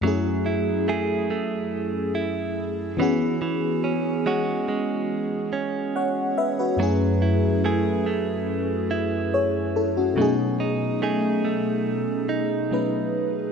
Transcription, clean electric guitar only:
X:1
M:4/4
L:1/8
Q:1/4=71
K:F#dor
V:1 name="Clean electric guitar"
F, E [A,EG] A,2 E2 E, | E, C [G,CF] G,2 C3 | F, E [A,EG] A,2 E3 | B,, D [A,DG] A,2 D3 |]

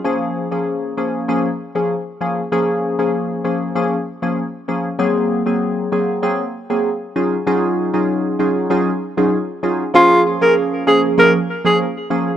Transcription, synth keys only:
X:1
M:4/4
L:1/16
Q:1/4=97
K:Db
V:1 name="Synth keys"
[F,B,DA]3 [F,B,DA]3 [F,B,DA]2 [F,B,DA] z2 [F,B,DA] z2 [F,B,DA] z | [F,B,DA]3 [F,B,DA]3 [F,B,DA]2 [F,B,DA] z2 [F,B,DA] z2 [F,B,DA] z | [G,B,CA]3 [G,B,CA]3 [G,B,CA]2 [G,B,CA] z2 [G,B,CA] z2 [G,DEFA] z | [G,DEFA]3 [G,DEFA]3 [G,DEFA]2 [G,DEFA] z2 [G,DEFA] z2 [G,DEFA] z |
[F,B,DA]3 [F,B,DA]3 [F,B,DA]2 [F,B,DA] z2 [F,B,DA] z2 [F,B,DA] z |]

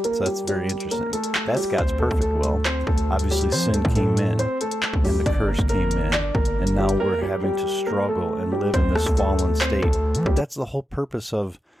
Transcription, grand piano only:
X:1
M:4/4
L:1/8
Q:1/4=138
K:Gm
V:1 name="Grand piano"
[B,B] [G,G] [G,G]2 [B,B] [A,A]2 [G,G] | [Cc] [A,A] [A,A]2 [Cc] [A,A]2 [G,G] | [Cc] [A,A] [A,A]2 [Cc] [A,A]2 [G,G] | [Dd] [B,B] [B,B]2 [Dd] [B,B]2 [G,G] |
[B,B] [G,G] [G,G]2 [B,B] [A,A]2 [G,G] | [Cc] [A,A] [A,A]2 [Cc] [A,A]2 [G,G] |]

